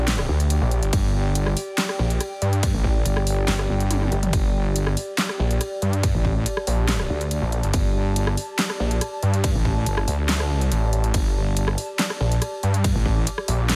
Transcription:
Already playing: A#1 G4 D5 G5
0.08 snare, clap, closed hi-hat, ride
0.19 cross-stick
0.29 D2
0.40 closed hi-hat
0.50 closed hi-hat, ride
0.61 A#1
0.71 closed hi-hat
0.83 G1, closed hi-hat
0.93 G1, kick, closed hi-hat, ride
1.35 closed hi-hat, ride
1.47 cross-stick
1.57 open hi-hat
1.78 snare, clap, closed hi-hat, ride
1.89 cross-stick
1.99 A#1
2.10 closed hi-hat
2.21 cross-stick, closed hi-hat, ride
2.42 G2, closed hi-hat
2.53 closed hi-hat
2.63 kick, closed hi-hat, ride
2.74 A1
2.84 kick
3.06 G1, closed hi-hat, ride
3.17 cross-stick
3.27 open hi-hat
3.48 G1, snare, clap, closed hi-hat, ride, swell
3.59 cross-stick
3.69 G1
3.80 closed hi-hat
3.91 closed hi-hat, high tom, ride
4.02 high tom
4.12 G1, closed hi-hat
4.23 closed hi-hat, mid tom
4.33 G1, kick, closed hi-hat, ride
4.76 closed hi-hat, ride
4.87 cross-stick
4.97 open hi-hat
5.18 snare, clap, closed hi-hat, ride
5.29 cross-stick
5.40 A#1
5.51 closed hi-hat
5.61 cross-stick, closed hi-hat, ride
5.82 G2 A5, closed hi-hat
5.93 closed hi-hat
6.03 kick, closed hi-hat, ride
6.14 A1
6.25 kick
6.46 closed hi-hat, ride
6.57 cross-stick
6.67 A#1, open hi-hat
6.88 snare, clap, closed hi-hat, ride
7.00 cross-stick
7.10 D2
7.21 closed hi-hat
7.31 closed hi-hat, ride
7.42 A#1
7.52 closed hi-hat
7.63 G1, closed hi-hat
7.74 G1, kick, closed hi-hat, ride
8.16 closed hi-hat, ride
8.27 cross-stick
8.37 open hi-hat
8.59 snare, clap, closed hi-hat, ride
8.70 cross-stick
8.80 A#1
8.91 closed hi-hat
9.01 cross-stick, closed hi-hat, ride
9.23 G2, closed hi-hat
9.34 closed hi-hat
9.44 kick, closed hi-hat, ride
9.55 A1
9.65 kick
9.86 G1, closed hi-hat, ride
9.97 cross-stick
10.08 D2, open hi-hat
10.29 snare, clap, closed hi-hat, ride
10.40 cross-stick
10.52 C#2
10.61 closed hi-hat
10.72 A1, closed hi-hat, ride
10.93 closed hi-hat
11.04 closed hi-hat
11.14 G1, kick, closed hi-hat, ride
11.57 closed hi-hat, ride
11.68 cross-stick
11.78 open hi-hat
11.99 snare, clap, closed hi-hat, ride
12.10 cross-stick
12.20 A#1
12.32 closed hi-hat
12.42 cross-stick, closed hi-hat, ride
12.62 G2 D6, closed hi-hat
12.74 closed hi-hat
12.84 kick, closed hi-hat, ride
12.95 A1
13.06 kick
13.27 closed hi-hat, ride
13.38 cross-stick
13.48 A#1, open hi-hat
13.69 snare, clap, closed hi-hat, ride

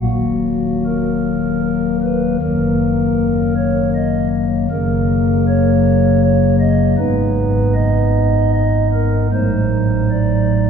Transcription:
0.10 D#1 D#2 D#3 F#3 A#3 F#4
0.86 A#4
1.64 A#4
2.03 B4
2.42 F#1 F#2 D#3 F#3 A#3 A#4
3.56 C#5
3.95 D#5
4.70 F#1 F#2 C#3 F#3 A#3 A#4
5.48 C#5
6.23 C#5
6.60 D#5
6.98 G#1 G#2 G#3 B3 D#4 B4
7.74 D#5
8.53 D#5
8.93 A#4
9.32 A1 A2 F#3 A3 D#4 C5
10.11 D5

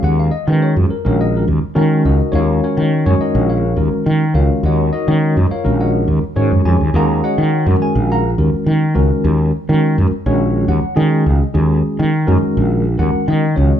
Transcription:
Already playing: D#3 G#3 C#4 F#4 G#4
0.03 D#2 F#5
0.20 F5
0.31 D#5
0.47 D#3 G#3 C#4 F#4 G#4 B4
0.62 C#5
0.76 F#2 F4
0.90 A#4, muted fretless electric bass stroke
1.05 A#1 D#3 G#3 C#4 F#4 A#4 C#5
1.21 D#5
1.37 A#4
1.48 D#2
1.63 muted fretless electric bass stroke
1.75 D#3 G#3 C#4 F#4 A#4
2.05 C#2 D#4 F#4 A#4 D#5
2.32 D#2 D#3 G#3 C#4 F4 F#4 A#4 C#5 F5
2.64 C#4 F#4 A#4 C#5
2.77 D#3
3.06 F#2 D#3 G#3 C#4 F#4 C#5
3.19 D#4 F#4 A#4 D#5, muted fretless electric bass stroke
3.35 A#1
3.50 F4 A#4 C#5 F5
3.76 D#2 D#3 G#3 C#4 F#4 A#4
3.93 muted fretless electric bass stroke
4.06 D#3
4.34 C#2 D#3 G#3 C#4 F4 F#4 A#4 C#5 F5
4.63 D#2 F#4 C#5 D#5 F#5
4.93 D#4 F#4 A#4 D#5
5.07 D#3 G#3 C#4 F#4 C#5
5.37 F#2
5.51 F4 A#4 C#5 F5, muted fretless electric bass stroke
5.64 A#1 D#3 G#3 C#4 F#4 A#4
5.80 F#4 C#5 D#5 F#5
6.08 D#2
6.23 muted fretless electric bass stroke
6.36 G#2 D#3 G#3 C#4 F#4 C#5
6.52 F#2
6.65 F2 G#4 G#5
6.81 D#2
6.94 D#2 D#3 G#3 C#4 F#4 G#4 A#4 F5 F#5 A#5
7.24 F#4 C#5 D#5 F#5
7.38 D#3
7.66 F#2 D#3 G#3 C#4 F#4 A#4
7.80 G#4 G#5, muted fretless electric bass stroke
7.95 A#1
8.12 A#4 F5 F#5 A#5
8.38 D#2 D#3 G#3 C#4 F#4 A#4
8.54 muted fretless electric bass stroke
8.66 D#3
8.94 C#2 D#3 G#3 C#4 F#4 A#4
9.24 D#2
9.69 D#3 G#3 C#4 F#4 A#4
9.98 F#2
10.11 muted fretless electric bass stroke
10.26 A#1 D#3 G#3 C#4 F#4 C#5
10.68 D#2 F#5
10.84 muted fretless electric bass stroke
10.96 D#3 G#3 C#4 F#4 G#4
11.00 D#5
11.26 C#2
11.54 D#2 D#3 G#3 C#4 F#4 G#4
11.99 D#3
12.27 F#2 D#3 G#3 C#4 F#4 A#4
12.42 muted fretless electric bass stroke
12.57 A#1
12.98 D#2 D#3 G#3 C#4 F#4 A#4 F#5
13.15 muted fretless electric bass stroke
13.28 D#3 D#5
13.55 C#2 D#3 G#3 C#4 F#4 C#5

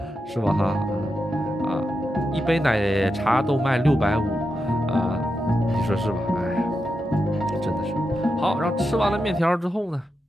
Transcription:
Already playing: A#2 F4 C5 C#5 G#5
0.00 F5
0.16 G#5
0.30 C#5
0.45 G#1 G#2 A#5
0.59 C5
0.75 G#5
0.88 C5
1.02 C#5
1.16 C5
1.32 D#3 G#5
1.46 C5
1.59 C4 A#5
1.73 C5
1.89 G#5
2.02 C5
2.15 C#2 G#5
2.31 D#5
2.45 F5
2.58 D#5
2.74 F5
2.89 D#5
3.02 G#2 F5
3.17 D#5
3.30 D#4 G#5
3.44 D#5
3.58 F5
3.73 D#5
3.85 D#1 D#2 G5
4.00 D#5
4.12 A#5
4.26 D#5
4.41 F5
4.56 D#5
4.68 A#2 A#5
4.82 D#5
4.94 A#3 G5
5.09 D#5
5.23 A#5
5.37 D#5
5.47 A#1 A#2 G#5
5.61 C#5
5.74 A#5
5.88 C#5
6.02 D#5
6.15 C#5
6.28 F3 A#5
6.42 C#5
6.56 A#3 G#5
6.72 C#5
6.85 A#5
6.99 C#5
7.11 G#1 G#2 G#5
7.26 C5
7.40 A#5
7.53 C5
7.67 C#5
7.82 C5
7.96 D#3 A#5
8.09 C5
8.23 A#3 G#5
8.37 C5
8.50 A#5
8.65 C5
8.79 C#2 F5
8.92 D#5
9.03 G#5
9.18 D#5
9.34 F5

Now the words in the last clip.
是吧？哈，嗯啊，一杯奶茶都卖六百五，啊，你说是吧？哎呀，真的是好。然后吃完了面条之后呢，